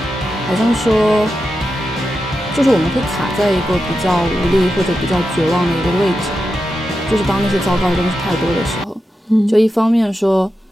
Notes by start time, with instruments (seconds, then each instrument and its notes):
0.02 picked electric bass C2, distorted electric guitar C3 G3 C4, kick
0.20 picked electric bass B1, distorted electric guitar G2 D3 G3, kick, open hi-hat
0.37 picked electric bass B1, distorted electric guitar G2 D3 G3
0.55 picked electric bass B1, distorted electric guitar G2 D3 G3, snare, open hi-hat
0.73 picked electric bass D2, distorted electric guitar G2 D3 G3, kick
0.90 picked electric bass D#2, distorted electric guitar D#3 A#3 D#4, kick, open hi-hat
1.08 picked electric bass D#2, distorted electric guitar D#3 A#3 D#4
1.26 picked electric bass D#2, distorted electric guitar D#3 A#3 D#4, snare, open hi-hat
1.43 picked electric bass D#2, distorted electric guitar D#3 A#3 D#4, kick
1.60 picked electric bass C2, distorted electric guitar C3 G3 C4, kick, open hi-hat
1.78 picked electric bass C2, distorted electric guitar C3 G3 C4
1.96 picked electric bass C2, distorted electric guitar C3 G3 C4, snare, open hi-hat
2.14 picked electric bass C2, distorted electric guitar C3 G3 C4, kick
2.32 picked electric bass G2, distorted electric guitar C3 G3 C4, kick, open hi-hat
2.50 picked electric bass C2, distorted electric guitar C3 G3 C4
2.67 picked electric bass C2, distorted electric guitar C3 G3 C4, snare, open hi-hat
2.84 picked electric bass C2, distorted electric guitar C3 G3 C4, kick
3.02 picked electric bass B1, distorted electric guitar G2 D3 G3, kick, open hi-hat
3.20 picked electric bass B1, distorted electric guitar G2 D3 G3
3.37 picked electric bass B1, distorted electric guitar G2 D3 G3, snare, open hi-hat
3.56 picked electric bass D2, distorted electric guitar G2 D3 G3, kick
3.73 picked electric bass D#2, distorted electric guitar D#3 A#3 D#4, kick, open hi-hat
3.90 picked electric bass D#2, distorted electric guitar D#3 A#3 D#4
4.08 picked electric bass D#2, distorted electric guitar D#3 A#3 D#4, snare, open hi-hat
4.25 picked electric bass A#1, distorted electric guitar D#3 A#3 D#4, kick
4.42 picked electric bass C2, distorted electric guitar C3 G3 C4, kick, open hi-hat
4.60 picked electric bass C2, distorted electric guitar C3 G3 C4
4.77 picked electric bass C2, distorted electric guitar C3 G3 C4, snare, open hi-hat
4.95 picked electric bass C2, distorted electric guitar C3 G3 C4, kick
5.13 picked electric bass G2, distorted electric guitar C3 G3 C4, kick, open hi-hat
5.30 picked electric bass C2, distorted electric guitar C3 G3 C4
5.47 picked electric bass C2, distorted electric guitar C3 G3 C4, snare, open hi-hat
5.65 picked electric bass C2, distorted electric guitar C3 G3 C4, kick
5.83 picked electric bass B1, distorted electric guitar G2 D3 G3, kick, open hi-hat
6.00 picked electric bass B1, distorted electric guitar G2 D3 G3
6.18 picked electric bass B1, distorted electric guitar G2 D3 G3, snare, open hi-hat
6.35 picked electric bass B1, distorted electric guitar G2 D3 G3, kick
6.53 picked electric bass D#2, distorted electric guitar D#3 A#3 D#4, kick, open hi-hat
6.70 picked electric bass D#2, distorted electric guitar D#3 A#3 D#4
6.89 picked electric bass D#2, distorted electric guitar D#3 A#3 D#4, snare, open hi-hat
7.06 picked electric bass B1, distorted electric guitar D#3 A#3 D#4, kick
7.24 picked electric bass C2, distorted electric guitar C3 G3 C4, kick, open hi-hat
7.41 picked electric bass C2, distorted electric guitar C3 G3 C4
7.59 picked electric bass C2, distorted electric guitar C3 G3 C4, snare, open hi-hat
7.76 picked electric bass C2, distorted electric guitar C3 G3 C4, kick
7.94 picked electric bass G2, distorted electric guitar C3 G3 C4, kick, open hi-hat
8.11 picked electric bass C2, distorted electric guitar C3 G3 C4
8.29 picked electric bass C2, distorted electric guitar C3 G3 C4, snare, open hi-hat
8.47 picked electric bass A#1, distorted electric guitar C3 G3 C4, kick
8.64 picked electric bass B1, distorted electric guitar G2 D3 G3, kick, open hi-hat
8.81 distorted electric guitar G2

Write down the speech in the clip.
好像说。就是我们会卡在一个比较无力或者比较绝望的一个位置，就是当那些糟糕的东西太多的时候，嗯，就一方面说